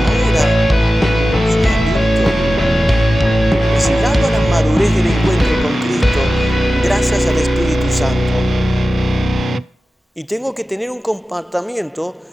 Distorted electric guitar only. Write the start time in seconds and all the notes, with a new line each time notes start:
0.07 A2 E3 A3
0.40 A2 E3 A3
1.01 A2 E3 A3
1.33 A2 E3 A3
1.64 A2 E3 A3
2.27 A2 E3 A3
2.58 A2 E3 A3
2.89 A2 E3 A3
3.52 A2 E3 A3
3.84 A2 E3 A3
4.14 A2 E3 A3
4.77 A2 E3 A3
5.09 A2 E3 A3
5.40 B1 F#2 B2
6.03 B1 F#2 B2